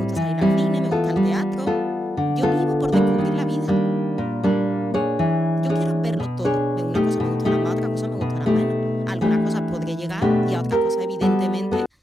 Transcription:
Already playing: A2 G3 C4 E4
0.16 E3
0.41 G3 C4 E4
0.91 B3 F4 A4
1.16 G3
1.66 B3 F4 A4
2.17 D3
2.43 B3 F4 A4
2.92 G3 A#3 D4
3.18 D#3
3.68 G3 A#3 D4
4.18 A#2
4.43 G3 A#3 D4
4.94 D4 G#4 C#5
5.19 E3
5.69 D4 G#4 C#5
6.20 B2
6.45 D4 G#4 C#5
6.95 A3 D#4 G4
7.20 B2
7.45 A3 D#4 G4
8.21 B2
8.46 A3 D#4 G4
9.21 E3 A3 D4 G4
10.22 B2 A3 D4 G4
10.71 C4 G4 A#4
11.21 G3 B3 F#4 A4
11.71 B3 F#4 A4

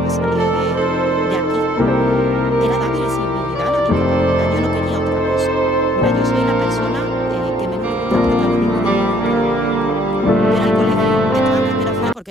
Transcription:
Already playing: F1 F2 A3 D#4 G4 A4 D5
0.20 A#4
0.38 A4
0.73 D#4 A4 C5
1.43 A4
1.76 C2 C3 A#3 E4 G4 A#4
1.82 A#4
1.88 C5
2.49 E4 G4 A#4
3.55 D5
3.88 F1 F2 A3 D#4 G4 A4 C5
3.94 D5
4.97 D#4 A4 C5
5.98 A#1 A#2 C4 D4
6.02 D4 F4 A#4 C5 A5
6.74 A3
7.09 F3 C4 A4
7.80 D3 G3 A#3
8.11 A#1 A#2 G3 C4 D4 F4
8.17 A#4
8.67 A3
8.84 G3
9.18 D3 G3 A#3
9.89 G3
10.23 G1 G2 A#2 G3 A3 D4
10.28 D3 F3 F4 A4
10.95 A3
11.31 C4
12.00 D3 G3 A#3

